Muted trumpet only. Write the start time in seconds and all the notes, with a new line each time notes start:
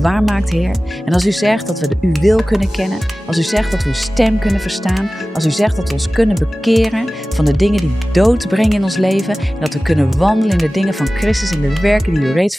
3.01 C#5
3.09 C#5
3.48 B4
4.41 B4
4.88 A4
10.51 C#5
10.59 C#5
10.98 B4
11.69 E5
12.23 C#5